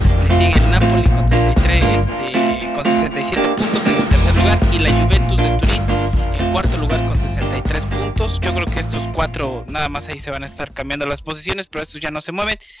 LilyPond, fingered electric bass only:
\new Staff \with { instrumentName = "Fingered electric bass" } { \clef bass \time 4/4 \key f \major \tempo 4 = 118 f,,4 a,,4 bes,,4 c,8 g,,8 | r1 | f,,4 g,,8 a,,8 bes,,4 g,,4 | f,,4 bes,,8 a,,8 g,,4 g,,4 |
f,,4 a,,4 bes,,4 f,4 | f,,4 a,,4 g,,4 f,,4 | }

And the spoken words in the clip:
Le sigue el Napoli con 33, este, con 67 puntos en tercer lugar y la Juventus de Turín en cuarto lugar con 63 puntos. Yo creo que estos cuatro nada más ahí se van a estar cambiando las posiciones, pero estos ya no se mueven,